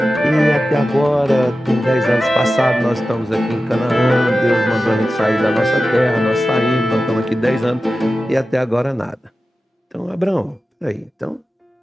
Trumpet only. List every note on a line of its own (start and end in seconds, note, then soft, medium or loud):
0.00 0.16 A4 medium
0.16 0.31 A4 medium
0.31 0.40 C5 medium
0.38 0.56 B4 medium
0.55 0.74 A4 medium
1.83 2.06 A4 medium
2.05 2.23 B4 medium
2.22 2.43 C5 medium
2.44 2.61 C5 medium
2.59 2.79 A4 medium
3.89 4.12 E4 medium
4.11 4.29 G4 medium
4.29 4.50 G4 medium
4.51 4.69 A4 loud
4.67 4.89 G4 loud
4.87 4.97 A4 medium
4.97 5.04 A4 medium
5.03 5.21 G4 medium
5.20 5.40 E4 medium
5.43 5.59 G4 medium
5.59 5.80 G4 loud
5.80 5.89 F4 medium
5.80 5.84 G4 medium
5.88 5.89 G4 medium
5.88 5.97 G4 medium
5.96 7.62 E4 medium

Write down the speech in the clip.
E até agora, tem 10 anos passados, nós estamos aqui em Canaã, Deus mandou a gente sair da nossa terra, nós saímos, nós estamos aqui 10 anos e até agora nada. Então, Abraão, aí, então,